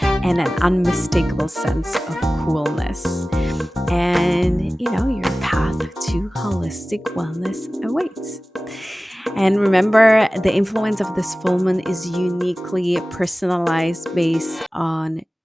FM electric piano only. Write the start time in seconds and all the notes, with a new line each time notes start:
0.45 D4 D#4 F4 A#4
0.85 D4 D#4 F4 A#4
1.12 D4 D#4 F4 A#4
1.56 D4 D#4 F4 A#4
1.95 D4 D#4 F4 A#4
2.22 C4 F4 G4 A#4
2.66 C4 F4 G4 A#4
3.05 C4 F4 G4 A#4
3.32 C4 F4 G4 A#4
3.76 C4 F4 G4 A#4
4.15 C4 F4 G4 A#4
4.86 C4 F4 G4 A#4
5.25 C4 F4 G4 A#4
5.52 C4 F4 G4 A#4
5.96 C4 F4 G4 A#4
6.35 C4 F4 G4 A#4
6.63 C3 D4 D#4 F4 G4 A#4
7.06 C3 D4 D#4 F4 G4 A#4
7.45 C3 D4 D#4 F4 G4 A#4
7.73 C3 D4 D#4 F4 G4 A#4
8.16 C3 D4 D#4 F4 G4 A#4
8.55 C3 D4 D#4 F4 G4 A#4
9.26 C3 D4 D#4 F4 G4 A#4
9.65 C3 D4 D#4 F4 G4 A#4
9.93 C3 D4 D#4 F4 G4 A#4
10.36 C3 D4 D#4 F4 G4 A#4
10.75 C3 D4 D#4 F4 G4 A#4
11.03 D#3 C4 F4 G4 A#4
11.46 D#3 C4 F4 G4 A#4
11.85 D#3 C4 F4 G4 A#4
12.13 D#3 C4 F4 G4 A#4
12.56 D#3 C4 F4 G4 A#4
12.96 D#3 C4 F4 G4 A#4
13.67 D#3 C4 F4 G4 A#4
14.06 D#3 C4 F4 G4 A#4
14.33 D#3 C4 F4 G4 A#4